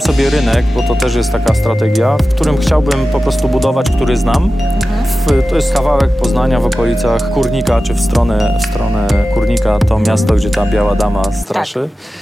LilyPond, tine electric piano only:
\new Staff \with { instrumentName = "Tine electric piano" } { \time 4/4 \key aes \lydian \tempo 4 = 63 << { g''16 r2. r8. | r1 | r1 | } \\ { <f bes c' ees' aes'>4. r4 <f bes c' ees' aes'>4~ <f bes c' ees' aes'>16 r16 | <f aes c' ees' ges' g'>4. r4 <f aes c' ees' aes'>4~ <f aes c' ees' aes'>16 r16 | <f g bes d' g'>4. r4 <f g bes d' g'>4~ <f g bes d' g'>16 r16 | } >> }